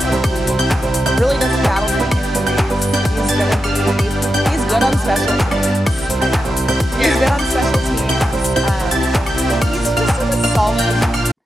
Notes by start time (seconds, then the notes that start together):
Already playing: C2 C4 E4 G4 E5 G5 G6
0.00 open hi-hat, shaker
0.12 C3 G3 C4 E4 C5, closed hi-hat, shaker
0.24 C2 C4 E4 G4 E5 G5 G6, kick, closed hi-hat, ride, high woodblock, shaker
0.36 closed hi-hat, shaker
0.47 C3 G3 C4 E4 C5, open hi-hat, shaker
0.59 C2 C4 E4 G4 E5 G5 G6, closed hi-hat, shaker
0.71 kick, clap, closed hi-hat, ride, shaker
0.82 C3 G3 C4 E4 C5, closed hi-hat, shaker
0.94 open hi-hat, shaker
1.05 C2 C3 G3 C4 E4 G4 C5 E5 G5 G6, closed hi-hat, shaker
1.18 kick, closed hi-hat, ride, shaker
1.29 C3 G3 C4 E4 C5, closed hi-hat, shaker
1.41 C2 C4 E4 G4 E5 A5 A6, open hi-hat, shaker
1.53 closed hi-hat, shaker
1.64 C3 G3 C4 E4 D5, kick, clap, closed hi-hat, ride, shaker
1.76 C2 C4 E4 G4 E5 G5 G6, closed hi-hat, high woodblock
1.88 open hi-hat, shaker
1.99 G2 G3 B3 D4 B4, closed hi-hat, shaker
2.11 G1 B3 D4 G4 D5 G5 G6, kick, closed hi-hat, ride, high woodblock, shaker
2.23 closed hi-hat, shaker
2.34 G2 G3 B3 D4 B4, open hi-hat, shaker
2.47 G1 B3 D4 G4 D5 G5 G6, closed hi-hat, shaker
2.58 kick, clap, closed hi-hat, ride, shaker
2.69 G2 G3 B3 D4 B4, closed hi-hat, shaker
2.82 open hi-hat, shaker
2.93 G1 G2 G3 B3 D4 G4 B4 D5 G5 G6, closed hi-hat, shaker
3.05 kick, closed hi-hat, ride, shaker
3.16 G2 G3 B3 D4 B4, closed hi-hat, shaker
3.29 G1 B3 D4 G4 D5 A5 A6, open hi-hat, shaker
3.40 closed hi-hat, shaker
3.52 G2 G3 B3 D4 D5, kick, clap, closed hi-hat, ride, shaker
3.64 G1 B3 D4 G4 D5 F5 F6, closed hi-hat, high woodblock
3.75 open hi-hat, shaker
3.87 G2 G3 B3 D4 B4, closed hi-hat, shaker
3.99 G1 B3 D4 G4 D5 G5 G6, kick, closed hi-hat, ride, high woodblock, shaker
4.11 closed hi-hat, shaker
4.22 G2 G3 B3 D4 B4, open hi-hat, shaker
4.34 G1 B3 D4 G4 D5 G5 G6, closed hi-hat, shaker
4.46 kick, clap, closed hi-hat, ride, shaker
4.57 G2 G3 B3 D4 B4, closed hi-hat, shaker
4.69 open hi-hat, shaker
4.80 G1 G2 G3 B3 D4 G4 B4 D5 G5 G6, closed hi-hat, shaker
4.93 kick, closed hi-hat, ride, shaker
5.04 G2 G3 B3 D4 B4, closed hi-hat, shaker
5.16 G1 B3 D4 G4 D5 A5 A6, open hi-hat, shaker
5.28 G1 B3 D4 G4 D5 F5 F6, closed hi-hat, shaker
5.40 kick, clap, closed hi-hat, ride, shaker
5.51 G2 G3 B3 D4 G4 D5 A5 A6, clap, closed hi-hat, high woodblock
5.63 open hi-hat, shaker
5.75 closed hi-hat, shaker
5.86 C2 C4 E4 G4 E5 G5 G6, kick, closed hi-hat, ride, high woodblock, shaker
5.98 closed hi-hat, shaker
6.09 C3 G3 C4 E4 C5, open hi-hat, shaker
6.22 C2 C4 E4 G4 E5 G5 G6, closed hi-hat, shaker
6.33 kick, clap, closed hi-hat, ride, shaker
6.44 C3 G3 C4 E4 C5, closed hi-hat, shaker
6.57 open hi-hat, shaker
6.68 C2 C3 G3 C4 E4 G4 C5 E5 G5 G6, closed hi-hat, shaker
6.80 kick, closed hi-hat, ride, shaker
6.91 C3 G3 C4 E4 C5, closed hi-hat, shaker
7.04 C2 C4 E4 G4 E5 A5 A6, open hi-hat, shaker
7.15 closed hi-hat, shaker
7.26 C3 G3 C4 E4 D5, kick, clap, closed hi-hat, ride, shaker
7.39 C2 C4 E4 G4 E5 G5 G6, closed hi-hat, high woodblock
7.50 open hi-hat, shaker
7.62 C3 G3 C4 E4 C5, closed hi-hat, shaker
7.74 C2 C4 E4 G4 E5 G5 G6, kick, closed hi-hat, ride, high woodblock, shaker
7.86 closed hi-hat, shaker
7.97 C3 G3 C4 E4 C5, open hi-hat, shaker
8.09 C2 C4 E4 G4 E5 G5 G6, closed hi-hat, shaker
8.21 kick, clap, closed hi-hat, ride, shaker
8.32 C3 G3 C4 E4 C5, closed hi-hat, shaker
8.44 open hi-hat, shaker
8.55 C2 C3 G3 C4 E4 G4 C5 E5 G5 G6, closed hi-hat, shaker
8.68 kick, closed hi-hat, ride, shaker
8.79 C3 G3 C4 E4 C5, closed hi-hat, shaker
8.91 C2 C4 E4 G4 E5 A5 A6, open hi-hat, shaker
9.03 closed hi-hat, shaker
9.14 C3 G3 C4 E4 D5, kick, clap, closed hi-hat, ride, shaker
9.26 C2 C4 E4 G4 E5 G5 G6, closed hi-hat, high woodblock
9.38 open hi-hat, shaker
9.49 A#2 A#3 D4 F4 D5, closed hi-hat, shaker
9.62 A#1 A#3 D4 F4 D5 F5 F6, kick, closed hi-hat, ride, high woodblock, shaker
9.73 closed hi-hat, shaker
9.84 A#2 A#3 D4 F4 D5, open hi-hat, shaker
9.97 A#1 A#3 D4 F4 D5 F5 F6, closed hi-hat, shaker
10.08 kick, clap, closed hi-hat, ride, shaker
10.19 A#2 A#3 D4 F4 D5, closed hi-hat, shaker
10.32 open hi-hat, shaker
10.43 A#1 A#2 A#3 D4 F4 D5 F5 F6, closed hi-hat, shaker
10.55 kick, closed hi-hat, ride, shaker
10.66 A#2 A#3 D4 F4 D5, closed hi-hat, shaker
10.79 A#1 A#3 D4 F4 D5 G5 G6, open hi-hat, shaker
10.90 closed hi-hat, shaker
11.01 A#2 A#3 D4 F4 F5, kick, clap, closed hi-hat, ride, shaker
11.14 A#1 A#3 D4 F4 D5 F5 F6, closed hi-hat, high woodblock
11.25 open hi-hat, shaker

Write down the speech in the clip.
Like he really doesn't battle many injuries. He's gonna be he's good on special today. teams. I know yeah. he's good on special teams. Um, he's just like a solid